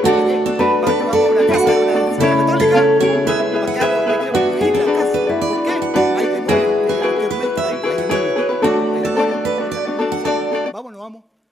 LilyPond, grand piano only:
\new Staff \with { instrumentName = "Grand piano" } { \time 4/4 \key b \dorian \tempo 4 = 112 <a fis' d''>2.~ <a fis' d''>8 <a fis' d''>8 | <cis a e' cis''>2 <gis e' b'>2 | <b fis' d''>1 | <g gis fis' e''>1 |
<a fis' d''>1 | }